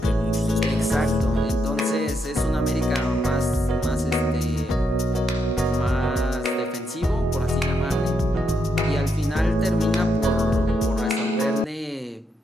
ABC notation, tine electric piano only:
X:1
M:4/4
L:1/16
Q:"Swing 16ths" 1/4=103
K:B
V:1 name="Tine electric piano"
[=A,EGBc]3 [A,EGBc]3 [A,EGBc]3 [A,EGBc]3 [A,EGBc] z3 | [B,FAcd]3 [B,FAcd]3 [B,FAcd]3 [B,FAcd]3 [B,FAcd] z3 | [B,FAcd]3 [B,FAcd]3 [B,FAcd]3 [B,FAcd]3 [B,FAcd] z3 | [E,EFGd]3 [E,EFGd]3 [E,EFGc]3 [E,EFGd]3 [E,EFGd] z3 |
[=A,EGBc]3 [A,EGBc]3 [A,EGBc]3 [A,EGBc]2 [A,EGBf]3 [A,EGBc]2 |]